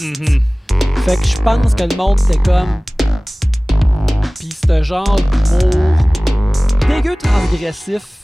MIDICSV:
0, 0, Header, 1, 4, 480
1, 0, Start_track
1, 0, Key_signature, 5, "minor"
1, 0, Tempo, 545455
1, 238, Time_signature, 4, 2, 24, 8
1, 7061, End_track
2, 0, Start_track
2, 0, Title_t, "Clean electric guitar"
2, 0, Program_c, 0, 27
2, 5996, Note_on_c, 0, 63, 80
2, 5999, Note_on_c, 0, 66, 80
2, 6003, Note_on_c, 0, 68, 99
2, 6007, Note_on_c, 0, 59, 85
2, 6143, Note_off_c, 0, 59, 0
2, 6143, Note_off_c, 0, 68, 0
2, 6144, Note_off_c, 0, 63, 0
2, 6144, Note_off_c, 0, 66, 0
2, 6374, Note_on_c, 0, 63, 77
2, 6375, Note_on_c, 0, 66, 78
2, 6377, Note_on_c, 0, 68, 93
2, 6378, Note_on_c, 0, 59, 84
2, 6547, Note_off_c, 0, 59, 0
2, 6547, Note_off_c, 0, 63, 0
2, 6547, Note_off_c, 0, 66, 0
2, 6547, Note_off_c, 0, 68, 0
2, 7061, End_track
3, 0, Start_track
3, 0, Title_t, "Detuned saw bass"
3, 0, Program_c, 1, 39
3, 615, Note_on_c, 1, 30, 94
3, 832, Note_off_c, 1, 30, 0
3, 855, Note_on_c, 1, 32, 94
3, 1552, Note_off_c, 1, 32, 0
3, 1810, Note_on_c, 1, 30, 97
3, 2140, Note_off_c, 1, 30, 0
3, 2158, Note_on_c, 1, 32, 96
3, 2381, Note_off_c, 1, 32, 0
3, 2637, Note_on_c, 1, 32, 95
3, 2751, Note_off_c, 1, 32, 0
3, 3252, Note_on_c, 1, 32, 98
3, 3711, Note_off_c, 1, 32, 0
3, 4453, Note_on_c, 1, 30, 93
3, 4671, Note_off_c, 1, 30, 0
3, 4687, Note_on_c, 1, 32, 98
3, 5018, Note_off_c, 1, 32, 0
3, 5035, Note_on_c, 1, 39, 96
3, 5390, Note_off_c, 1, 39, 0
3, 5410, Note_on_c, 1, 32, 94
3, 5740, Note_off_c, 1, 32, 0
3, 5757, Note_on_c, 1, 30, 97
3, 5981, Note_off_c, 1, 30, 0
3, 5999, Note_on_c, 1, 32, 90
3, 6144, Note_off_c, 1, 32, 0
3, 6375, Note_on_c, 1, 32, 96
3, 6597, Note_off_c, 1, 32, 0
3, 7061, End_track
4, 0, Start_track
4, 0, Title_t, "Drums"
4, 131, Note_on_c, 9, 42, 70
4, 219, Note_off_c, 9, 42, 0
4, 235, Note_on_c, 9, 42, 53
4, 240, Note_on_c, 9, 36, 120
4, 323, Note_off_c, 9, 42, 0
4, 328, Note_off_c, 9, 36, 0
4, 609, Note_on_c, 9, 42, 68
4, 697, Note_off_c, 9, 42, 0
4, 714, Note_on_c, 9, 38, 120
4, 714, Note_on_c, 9, 42, 53
4, 802, Note_off_c, 9, 38, 0
4, 802, Note_off_c, 9, 42, 0
4, 851, Note_on_c, 9, 40, 52
4, 939, Note_off_c, 9, 40, 0
4, 954, Note_on_c, 9, 46, 60
4, 1042, Note_off_c, 9, 46, 0
4, 1091, Note_on_c, 9, 42, 71
4, 1094, Note_on_c, 9, 36, 60
4, 1179, Note_off_c, 9, 42, 0
4, 1182, Note_off_c, 9, 36, 0
4, 1195, Note_on_c, 9, 42, 51
4, 1283, Note_off_c, 9, 42, 0
4, 1439, Note_on_c, 9, 36, 103
4, 1527, Note_off_c, 9, 36, 0
4, 1570, Note_on_c, 9, 38, 37
4, 1570, Note_on_c, 9, 42, 69
4, 1658, Note_off_c, 9, 38, 0
4, 1658, Note_off_c, 9, 42, 0
4, 1676, Note_on_c, 9, 38, 119
4, 1676, Note_on_c, 9, 42, 53
4, 1764, Note_off_c, 9, 38, 0
4, 1764, Note_off_c, 9, 42, 0
4, 1915, Note_on_c, 9, 46, 59
4, 2003, Note_off_c, 9, 46, 0
4, 2049, Note_on_c, 9, 42, 71
4, 2137, Note_off_c, 9, 42, 0
4, 2155, Note_on_c, 9, 42, 52
4, 2158, Note_on_c, 9, 36, 124
4, 2243, Note_off_c, 9, 42, 0
4, 2246, Note_off_c, 9, 36, 0
4, 2531, Note_on_c, 9, 42, 64
4, 2619, Note_off_c, 9, 42, 0
4, 2635, Note_on_c, 9, 38, 126
4, 2635, Note_on_c, 9, 42, 54
4, 2723, Note_off_c, 9, 38, 0
4, 2723, Note_off_c, 9, 42, 0
4, 2876, Note_on_c, 9, 46, 63
4, 2964, Note_off_c, 9, 46, 0
4, 3009, Note_on_c, 9, 42, 66
4, 3013, Note_on_c, 9, 36, 61
4, 3097, Note_off_c, 9, 42, 0
4, 3101, Note_off_c, 9, 36, 0
4, 3112, Note_on_c, 9, 42, 51
4, 3200, Note_off_c, 9, 42, 0
4, 3249, Note_on_c, 9, 38, 38
4, 3337, Note_off_c, 9, 38, 0
4, 3357, Note_on_c, 9, 36, 101
4, 3445, Note_off_c, 9, 36, 0
4, 3594, Note_on_c, 9, 38, 119
4, 3594, Note_on_c, 9, 42, 53
4, 3682, Note_off_c, 9, 38, 0
4, 3682, Note_off_c, 9, 42, 0
4, 3728, Note_on_c, 9, 40, 38
4, 3816, Note_off_c, 9, 40, 0
4, 3835, Note_on_c, 9, 46, 60
4, 3923, Note_off_c, 9, 46, 0
4, 3970, Note_on_c, 9, 42, 67
4, 4058, Note_off_c, 9, 42, 0
4, 4073, Note_on_c, 9, 42, 51
4, 4077, Note_on_c, 9, 36, 121
4, 4161, Note_off_c, 9, 42, 0
4, 4165, Note_off_c, 9, 36, 0
4, 4451, Note_on_c, 9, 42, 65
4, 4539, Note_off_c, 9, 42, 0
4, 4555, Note_on_c, 9, 38, 125
4, 4555, Note_on_c, 9, 42, 52
4, 4643, Note_off_c, 9, 38, 0
4, 4643, Note_off_c, 9, 42, 0
4, 4691, Note_on_c, 9, 40, 50
4, 4779, Note_off_c, 9, 40, 0
4, 4798, Note_on_c, 9, 46, 60
4, 4886, Note_off_c, 9, 46, 0
4, 4931, Note_on_c, 9, 42, 65
4, 4933, Note_on_c, 9, 36, 61
4, 5019, Note_off_c, 9, 42, 0
4, 5021, Note_off_c, 9, 36, 0
4, 5035, Note_on_c, 9, 42, 52
4, 5123, Note_off_c, 9, 42, 0
4, 5278, Note_on_c, 9, 36, 103
4, 5366, Note_off_c, 9, 36, 0
4, 5411, Note_on_c, 9, 38, 37
4, 5411, Note_on_c, 9, 42, 65
4, 5499, Note_off_c, 9, 38, 0
4, 5499, Note_off_c, 9, 42, 0
4, 5516, Note_on_c, 9, 38, 114
4, 5516, Note_on_c, 9, 42, 48
4, 5604, Note_off_c, 9, 38, 0
4, 5604, Note_off_c, 9, 42, 0
4, 5757, Note_on_c, 9, 46, 61
4, 5845, Note_off_c, 9, 46, 0
4, 5890, Note_on_c, 9, 42, 65
4, 5978, Note_off_c, 9, 42, 0
4, 5998, Note_on_c, 9, 38, 85
4, 5999, Note_on_c, 9, 36, 114
4, 6086, Note_off_c, 9, 38, 0
4, 6087, Note_off_c, 9, 36, 0
4, 6372, Note_on_c, 9, 49, 86
4, 6374, Note_on_c, 9, 36, 112
4, 6460, Note_off_c, 9, 49, 0
4, 6462, Note_off_c, 9, 36, 0
4, 7061, End_track
0, 0, End_of_file